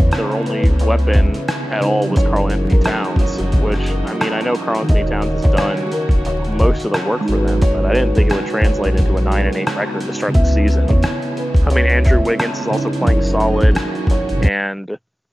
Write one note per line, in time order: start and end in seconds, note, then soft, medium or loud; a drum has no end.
0.00 0.12 E2 loud
0.00 1.75 C#3 medium
0.00 2.12 C#3 medium
0.00 2.13 E3 medium
0.00 4.85 G#3 medium
0.00 1.79 B3 medium
0.00 2.12 B3 medium
0.00 1.77 C#4 medium
0.00 2.13 C#4 medium
0.00 1.81 E4 medium
0.00 1.86 B4 medium
0.00 0.46 C#5 medium
0.00 kick loud
0.11 cross-stick loud
0.11 closed hi-hat medium
0.32 closed hi-hat soft
0.46 0.77 B4 medium
0.46 closed hi-hat medium
0.64 1.29 C#2 medium
0.64 kick medium
0.64 closed hi-hat soft
0.79 1.11 C#5 medium
0.79 closed hi-hat medium
0.99 closed hi-hat soft
1.13 1.45 E5 medium
1.13 kick medium
1.13 closed hi-hat medium
1.34 closed hi-hat medium
1.48 cross-stick loud
1.48 closed hi-hat medium
1.80 2.15 C#3 medium
1.80 2.12 C#4 medium
1.80 closed hi-hat medium
1.84 2.15 D#4 medium
1.84 2.18 E4 medium
1.84 2.19 B4 medium
2.02 closed hi-hat medium
2.09 4.82 F#3 medium
2.09 4.83 C#4 medium
2.16 2.67 F#1 loud
2.16 4.86 E3 medium
2.16 4.86 A#3 medium
2.16 4.85 D#4 medium
2.16 4.86 E4 medium
2.16 4.86 F#4 medium
2.16 2.67 C#5 loud
2.16 4.86 D#5 medium
2.16 kick loud
2.16 closed hi-hat medium
2.22 4.88 G#4 medium
2.22 4.89 A#4 medium
2.36 closed hi-hat soft
2.50 closed hi-hat medium
2.70 2.85 A#1 medium
2.70 3.16 A#4 medium
2.70 kick loud
2.70 closed hi-hat soft
2.84 cross-stick loud
2.84 closed hi-hat medium
3.04 closed hi-hat soft
3.16 3.83 C#5 medium
3.16 kick medium
3.16 closed hi-hat medium
3.38 4.03 F#1 medium
3.38 closed hi-hat soft
3.52 kick medium
3.52 closed hi-hat medium
3.72 cross-stick soft
3.72 closed hi-hat soft
3.86 4.18 A#4 medium
3.86 closed hi-hat medium
4.07 closed hi-hat medium
4.21 cross-stick loud
4.21 closed hi-hat medium
4.41 closed hi-hat soft
4.55 closed hi-hat medium
4.75 closed hi-hat medium
4.82 7.20 D#3 medium
4.82 7.22 D#4 medium
4.89 5.39 D#1 loud
4.89 13.03 C#3 medium
4.89 7.25 F#3 medium
4.89 7.25 A#3 medium
4.89 7.25 C#4 medium
4.89 4.97 E4 soft
4.89 7.25 F#4 medium
4.89 5.43 D#5 medium
4.89 kick loud
4.89 closed hi-hat medium
4.94 7.28 F#4 medium
4.94 7.26 A#4 medium
4.94 7.28 C#5 medium
5.22 closed hi-hat medium
5.42 5.58 F#1 medium
5.42 5.89 C#5 medium
5.42 kick loud
5.42 closed hi-hat soft
5.57 cross-stick loud
5.57 closed hi-hat medium
5.77 closed hi-hat soft
5.92 6.22 A#4 medium
5.92 closed hi-hat medium
6.09 6.74 D#1 medium
6.09 kick medium
6.09 closed hi-hat soft
6.25 6.57 C#5 medium
6.25 closed hi-hat medium
6.45 closed hi-hat soft
6.59 6.91 D#5 medium
6.59 kick medium
6.59 closed hi-hat medium
6.80 closed hi-hat medium
6.94 cross-stick loud
6.94 closed hi-hat medium
7.21 9.93 G#3 medium
7.21 9.95 D#4 medium
7.27 8.12 G#1 loud
7.27 10.31 F#3 medium
7.27 10.31 G#3 medium
7.27 13.03 B3 medium
7.27 10.31 F#4 medium
7.27 9.97 F#4 medium
7.27 closed hi-hat medium
7.33 9.99 G#4 medium
7.33 10.01 B4 medium
7.48 closed hi-hat soft
7.62 8.13 C#5 loud
7.62 kick loud
7.62 closed hi-hat medium
7.95 closed hi-hat medium
8.15 8.30 F#1 medium
8.15 8.61 B4 medium
8.15 kick loud
8.15 closed hi-hat soft
8.30 cross-stick loud
8.30 closed hi-hat medium
8.50 closed hi-hat soft
8.62 9.29 C#5 medium
8.62 kick medium
8.62 closed hi-hat medium
8.84 9.48 A#1 medium
8.84 closed hi-hat soft
8.97 kick medium
8.97 closed hi-hat medium
9.17 closed hi-hat soft
9.32 9.63 B4 medium
9.32 closed hi-hat medium
9.53 closed hi-hat medium
9.67 cross-stick loud
9.67 closed hi-hat medium
10.01 closed hi-hat medium
10.20 closed hi-hat medium
10.28 12.66 C#3 medium
10.28 12.68 C#4 medium
10.34 10.85 C#2 loud
10.34 13.05 E3 medium
10.34 14.40 G#3 medium
10.34 12.70 B3 medium
10.34 13.05 C#4 medium
10.34 10.85 E5 medium
10.34 kick loud
10.34 closed hi-hat medium
10.40 12.72 E4 medium
10.44 12.74 B4 medium
10.68 closed hi-hat medium
10.88 11.03 E2 loud
10.88 11.34 C#5 medium
10.88 kick loud
10.88 closed hi-hat soft
11.03 cross-stick loud
11.03 closed hi-hat medium
11.22 closed hi-hat soft
11.37 11.71 B4 medium
11.37 closed hi-hat medium
11.55 12.20 C#2 medium
11.55 kick medium
11.55 closed hi-hat soft
11.70 12.02 C#5 medium
11.70 closed hi-hat medium
11.90 closed hi-hat soft
12.05 12.36 E5 medium
12.05 kick medium
12.05 closed hi-hat medium
12.25 closed hi-hat medium
12.39 cross-stick loud
12.39 closed hi-hat medium
12.70 13.06 C#3 medium
12.70 13.03 C#4 medium
12.70 closed hi-hat medium
12.74 13.06 D#4 medium
12.74 13.09 E4 medium
12.74 13.10 C#5 medium
12.93 closed hi-hat soft
13.01 14.37 F#3 medium
13.01 14.39 C#4 medium
13.07 13.58 F#1 loud
13.07 14.42 E3 medium
13.07 14.42 A#3 medium
13.07 14.41 D#4 medium
13.07 14.42 E4 medium
13.07 14.50 F#4 medium
13.07 13.58 C#5 loud
13.07 14.42 D#5 medium
13.07 kick loud
13.07 closed hi-hat medium
13.13 14.44 G#4 medium
13.13 14.46 A#4 medium
13.27 closed hi-hat soft
13.40 closed hi-hat medium
13.61 13.76 A#1 medium
13.61 14.07 A#4 medium
13.61 kick loud
13.61 closed hi-hat soft
13.75 cross-stick loud
13.75 closed hi-hat medium
13.95 closed hi-hat soft
14.07 14.50 C#5 medium
14.07 kick medium
14.07 closed hi-hat medium
14.29 14.43 F#1 medium
14.29 closed hi-hat soft
14.37 14.50 B2 medium
14.41 14.50 B1 loud
14.41 14.50 D#3 medium
14.41 14.50 F#3 medium
14.41 14.50 B3 medium
14.41 14.50 C#4 medium
14.41 kick medium
14.41 closed hi-hat medium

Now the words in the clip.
their only weapon at all was Karl-Anthony Towns, which I mean, I know Karl-Anthony Towns has done most of the work for them, but I didn't think it would translate into a nine and eight record to start the season. I mean, Andrew Wiggins is also playing solid, and